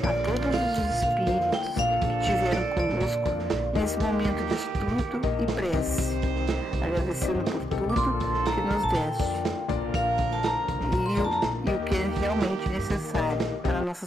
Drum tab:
CC |x---------------|----------------|----------------|----------------|
HH |--x-x-x-x-x-x-x-|x-x-x-x-x-x-x-x-|x-x-x-x-x-x-x-x-|x-x-x-x-x-x-x-x-|
SD |---oo--o---oo---|---oo--o---oo---|---oo--o----o---|---oo-------o---|
BD |o-o---o-o-o---o-|o-o---o-o-o---o-|o-o---o-o-o---o-|o-o---o-o-o---o-|

CC |----------------|----------------|----------------|
HH |x-x-x-x-x-x-x-x-|x-x-x-x-x-x-x-x-|x-x-x-x-x-x-x-x-|
SD |---oo------oo---|---oo--o---oo---|---oo--o---oo---|
BD |o-o---o-o-o---o-|o-o---o-o-o---o-|o-o---o-o-o---o-|